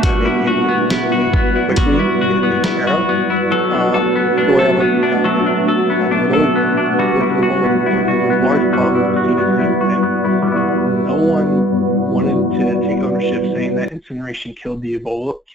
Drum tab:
HH |x-x-x-x-|--------|--------|--------|
SD |--o---o-|--------|--------|--------|
BD |o--oo---|--------|--------|--------|